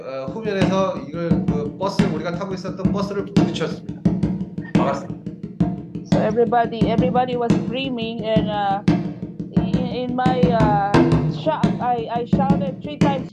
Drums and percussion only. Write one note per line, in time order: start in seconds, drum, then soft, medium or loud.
0.28 high conga soft
0.45 high conga soft
0.61 high conga medium
0.79 high conga soft
0.97 high conga soft
1.14 high conga soft
1.31 high conga medium
1.48 high conga medium
1.66 high conga soft
1.82 high conga soft
1.99 high conga medium
2.17 high conga soft
2.34 high conga soft
2.51 high conga soft
2.68 high conga soft
2.85 high conga medium
3.02 high conga soft
3.19 high conga soft
3.37 high conga medium
3.54 high conga soft
3.71 high conga soft
3.89 high conga soft
4.05 high conga medium
4.23 high conga medium
4.41 high conga soft
4.58 high conga soft
4.75 high conga medium
4.92 high conga soft
5.10 high conga soft
5.26 high conga soft
5.43 high conga soft
5.60 high conga medium
5.78 high conga soft
5.95 high conga soft
6.12 high conga medium
6.30 high conga soft
6.47 high conga soft
6.64 high conga soft
6.81 high conga medium
6.98 high conga medium
7.15 high conga soft
7.33 high conga soft
7.50 high conga medium
7.68 high conga soft
7.84 high conga soft
8.02 high conga soft
8.19 high conga soft
8.36 high conga medium
8.54 high conga soft
8.71 high conga soft
8.88 high conga medium
9.05 high conga soft
9.22 high conga soft
9.40 high conga soft
9.57 high conga medium
9.74 high conga medium
9.91 high conga soft
10.09 high conga soft
10.26 high conga medium
10.43 high conga loud
10.60 low conga medium
10.94 low conga loud
11.12 low conga medium
11.29 high conga soft
11.46 high conga soft
11.63 high conga medium
11.81 high conga soft
11.98 high conga soft
12.15 high conga soft
12.33 high conga medium
12.50 high conga medium
12.67 high conga soft
12.84 high conga soft
13.01 high conga medium
13.19 high conga soft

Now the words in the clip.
어, 후면에서 이걸 그 버스 우리가 타고 있었던 버스를 부딪혔습니다. 막았습니다. So everybody, everybody was screaming, and uh, in, in my uh, shock, I, I shouted three times,